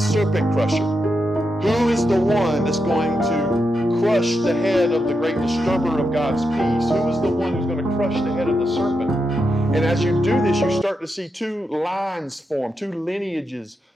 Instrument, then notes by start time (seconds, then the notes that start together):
felt piano
Already playing: G#2
0.10 D#3
0.40 C4
0.72 D#4
1.04 G#4
1.36 D#4
1.67 D#2
1.98 A#2
2.28 D#3
2.59 G3
2.90 A#3 G5
3.20 G3 F5
3.50 A#2
3.81 F3
4.11 A#3
4.44 D4
4.74 F4
5.05 D4
5.36 D#2
5.67 C3
5.98 D#3
6.30 D#2
6.59 A#2 G5
6.90 D#3 D#5
7.22 F2
7.53 C3
7.85 G#3
8.15 C4
8.46 F4
8.76 C4
9.08 C#2
9.38 G#2
9.70 C#3
9.99 F3
10.31 G#3 G#5
10.62 F3 C#5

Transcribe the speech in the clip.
serpent crusher. Who is the one that's going to crush the head of the great disturber of God's peace? Who is the one who's going to crush the head of the serpent? And as you do this, you start to see two lines form, two lineages